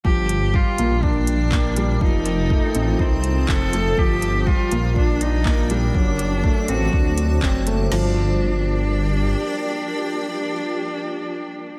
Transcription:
0.04 G1 F3 F4 G4 A#4 G5 D6, kick
0.29 closed hi-hat
0.54 G3 F4, kick
0.78 A#1 A#3, closed hi-hat
1.03 D4, kick
1.27 closed hi-hat
1.52 A#3, kick, clap
1.76 G3, closed hi-hat
2.01 F1 F3 D#4 C5 A5 D#6, kick
2.26 closed hi-hat
2.50 A3, kick
2.75 A1 C4, closed hi-hat
2.99 C2 C4 D#4, kick
3.24 closed hi-hat
3.48 F1 C4 A4, kick, clap
3.73 A3, closed hi-hat
3.98 G1 F3 F4 G4 A#4 G5 D6, kick
4.22 closed hi-hat
4.47 G3 F4, kick
4.71 A#1 A#3, closed hi-hat
4.96 D4, kick
5.21 D#4, closed hi-hat
5.45 A#3, kick, clap
5.70 G3 D4, closed hi-hat
5.94 F#1 F#3 F#4 C5 A5, kick
6.19 closed hi-hat
6.44 A3, kick
6.68 A1 C4 F#4, closed hi-hat
6.93 D2 D4, kick
7.18 closed hi-hat
7.42 F#1 C4, kick, clap
7.67 A3, closed hi-hat
7.91 G1 F3 D4 F4 G4 A#4 D5 G5, snare, crash

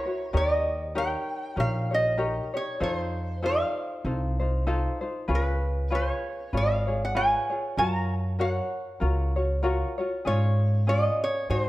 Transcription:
Already playing: C#5
0.05 E4 F#4 C#5
0.33 D#2 D#4 G4 A#4 C#5 D#5
0.95 D#4 G4 A#4 C#5 G5
1.56 A#1 D#4 G4 A#4 C#5 F5
1.91 D#4 G4 C#5 D#5
2.18 D#4 G4 A#4 C#5
2.54 D#4 G4 C#5
2.80 F2 D#4 F4 A4 C5 C#5
2.95 C5
3.42 D#4 F4 A4 C5 F5
4.05 C2 D#4 F4 A4 C5
4.40 D#4 F4 C5
4.67 D#4 F4 A4 C5
5.01 D#4 F4 C5
5.28 C#2 F4 G#4 B4 C#5
5.35 B4
5.90 F4 G#4 B4 C#5
5.95 C#5
6.53 G#1 F4 G#4 B4 C#5
6.57 F5
6.87 F4 G#4 C#5
7.05 F#5
7.15 F4 G#4 B4 C#5 G#5
7.50 F4 G#4 C#5
7.77 F#2 F4 F#4 A#4 C#5 A#5
8.39 F#4 A#4 C#5 F#5
9.00 C#2 F4 F#4 A#4 C#5
9.36 F4 F#4 C#5
9.63 F4 F#4 A#4 C#5
9.98 F4 F#4 C#5
10.25 G#2 C#4 F4 G#4 C#5
10.87 C#4 F4 G#4 C#5 D#5
11.24 C#5
11.50 G#2 D#4 F#4 G#4 C5

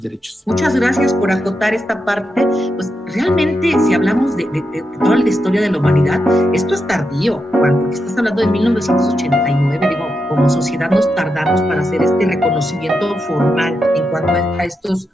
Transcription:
0.49 F#2
0.96 A#3 C#4 F#4
2.36 A#3 C#4 F#4
3.27 F#2
3.73 B3 D#4 G#4
5.00 B3 D#4 G#4
5.84 F#2
6.26 A#3 C#4 F#4
7.53 A#3 C#4 F#4
8.41 F#2
8.88 B3 C#4 F4
9.32 F5
9.82 D#5
10.37 B3 C#4 F4
10.92 C#5
11.46 F#2 F#5
11.99 A#3 C#4 F#4
12.42 F5
12.89 D#5
13.39 A#3 C#4 F#4
13.82 C#5
14.23 F2
14.28 F5

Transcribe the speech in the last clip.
derechos. Muchas gracias por acotar esta parte. Pues realmente, si hablamos de, de toda la historia de la humanidad, esto es tardío, Juan, porque estás hablando de 1989. Digo, como sociedad nos tardamos para hacer este reconocimiento formal en cuanto a estos